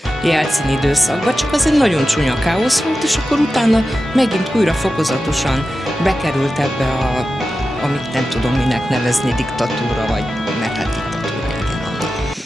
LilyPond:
<<
  \new Staff \with { instrumentName = "Lead electric guitar" } { \time 4/4 \key a \major \tempo 4 = 156 <fis' fis''>4 <gis' gis''>4 <fis' fis''>4 <d' d''>4 | <cis' cis''>4 <e' e''>8 <e' e''>4. <a a'>4 | <b b'>4 <a a'>4 <e' e''>4 <d' d''>4 | <cis' cis''>4 <cis' cis''>4 <e' e''>4 <cis' cis''>4 |
<d' d''>4 <cis' cis''>4 <gis' gis''>4 <fis' fis''>4 | <e' e''>4 <e' e''>4 <gis' gis''>4 <gis' gis''>4 | <a' a''>4 <gis' gis''>4 <fis' fis''>8 <e' e''>4 <fis' fis''>8 | <e' e''>4 <cis' cis''>4 <e' e''>4 <a a'>4 | }
  \new Staff \with { instrumentName = "Distorted electric guitar" } { \clef bass \time 4/4 \key a \major <d a d' fis'>4 <d a d' fis'>8 <d a d' fis'>8 <d a d' fis'>4 <d a d' fis'>8 <d a d' fis'>8 | <a, e a cis' e'>4 <a, e a cis' e'>8 <a, e a cis' e'>8 <a, e a cis' e'>4 <a, e a cis' e'>8 <d a d' fis'>8 | <d a d'>8 <d a>8 <d a>8 <d a d'>8 <d a>8 <d a>8 <d a d'>8 <d a>8 | <a, e a>8 <a, e>8 <a, e>8 <a, e a>8 <a, e>8 <a, e>8 <a, e a>8 <fis a cis'>8 |
<fis a cis'>8 <fis a>8 <fis a>8 <fis a cis'>8 <fis a>8 <fis a>8 <fis a cis'>8 <e gis b>8 | <e gis b>8 <e gis>8 <e gis>8 <e gis b>8 <e gis>8 <e gis>8 <e gis b>8 <e gis>8 | <d a d'>8 <d a>8 <d a>8 <d a d'>8 <d a>8 <d a>8 <d a d'>8 <d a>8 | <a, e a>8 <a, e>8 <a, e>8 <a, e a>8 <a, e>8 <a, e>8 <a, e a>8 <fis a cis'>8 | }
  \new Staff \with { instrumentName = "Distorted electric guitar" } { \clef bass \time 4/4 \key a \major <d a d'>4 <d a d'>8 <d a d'>8 <d a d'>4 <d a d'>8 <d a d'>8 | <a, e a>4 <a, e a>8 <a, e a>8 <a, e a>4 <a, e a>8 <d a d'>8 | <d a d'>8 <d a>8 <d a>8 <d a d'>8 <d a>8 <d a>8 <d a d'>8 <d a>8 | <a, e a>8 <a, e>8 <a, e>8 <a, e a>8 <a, e>8 <a, e>8 <a, e a>8 <fis, cis fis>8 |
<fis, cis fis>8 <fis, cis>8 <fis, cis>8 <fis, cis fis>8 <fis, cis>8 <fis, cis>8 <fis, cis fis>8 <e, b, e>8 | <e, b, e>8 <e, b,>8 <e, b,>8 <e, b, e>8 <e, b,>8 <e, b,>8 <e, b, e>8 <e, b,>8 | <d a d'>8 <d a>8 <d a>8 <d a d'>8 <d a>8 <d a>8 <d a d'>8 <d a>8 | <a, e a>8 <a, e>8 <a, e>8 <a, e a>8 <a, e>8 <a, e>8 <a, e a>8 <fis, cis fis>8 | }
  \new Staff \with { instrumentName = "Picked electric bass" } { \clef bass \time 4/4 \key a \major d,8 d,8 d8 d,8 d,8 a,8 b,8 fis,8 | a,,8 a,,8 a,8 a,,8 a,,8 e,8 fis,8 d,8 | d,8 d,8 d,8 d,8 d,8 d,8 d,8 gis,,8 | a,,8 a,,8 a,,8 a,,8 a,,8 fis,8 a,,8 fis,,8 |
fis,,8 fis,,8 fis,,8 fis,,8 fis,,8 fis,,8 fis,,8 e,,8 | e,,8 e,,8 e,,8 e,,8 e,,8 d,8 e,,8 cis,8 | d,8 d,8 d,8 d,8 d,8 d,8 d,8 gis,,8 | a,,8 a,,8 a,,8 a,,8 a,,8 fis,8 gis,,8 fis,,8 | }
  \new DrumStaff \with { instrumentName = "Drums" } \drummode { \time 4/4 <hho bd>4 <hho sn>8 bd8 <hho bd>4 <hho sn>8 bd8 | <hho bd>4 <hho sn>8 bd8 <bd sn>8 sn8 sn8 sn8 | <cymc bd>4 <hho sn>8 bd8 <hho bd>4 <hho sn>4 | <hho bd>4 <hho sn>8 bd8 <hho bd>4 <hho sn>8 bd8 |
hho4 <hho sn>8 bd8 <hho bd>4 <hho sn>8 bd8 | hho4 <hho sn>8 bd8 <hho bd>4 <hho sn>4 | <hho bd>4 <hho sn>8 bd8 <hho bd>4 <hho sn>4 | <hho bd>4 <hho sn>8 bd8 <hho bd>4 <hho sn>8 bd8 | }
>>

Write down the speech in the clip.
jelcin időszakban, csak az egy nagyon csúnya káosz volt, és akkor utána megint újra fokozatosan bekerült ebbe a, amit nem tudom minek nevezni, diktatúra, vagy, mert hát diktatúra, igen, annak.